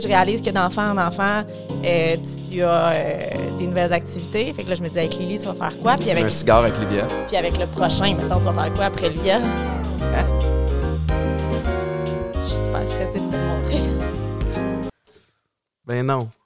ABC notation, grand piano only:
X:1
M:4/4
L:1/16
Q:"Swing" 1/4=145
K:Ab
V:1 name="Grand piano"
z8 z2 f2 e2 c2- | c z8 z d' _c' a f e d | z16 | z16 |
z16 | z16 | z16 | z16 |
z16 |]
V:2 name="Grand piano"
[A,,E,G,CB]8 [F,A,Ec]8 | [D,,D,F,E_c]16 | [_G,,D,A,FB]16 | [B,,F,A,Dc]8 [E,,E,G,Fd]8 |
z8 z2 [G,B,CE]6 | z8 z2 [F,=A,=B,=D]6 | z12 [G,B,CE]4 | z12 z2 [F,G,CE]2 |
z4 [F,G,CE]2 z6 [F,G,CE]2 z2 |]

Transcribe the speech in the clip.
je réalise que d'enfant en enfant, euh, tu as euh, des nouvelles activités. Fait que là, je me disais, avec Lily, tu vas faire quoi? Puis avec, un cigare avec Livia. puis avec le prochain, mettons, tu vas faire quoi après lui? hein? Je suis super stressée de te le montrer. Ben non.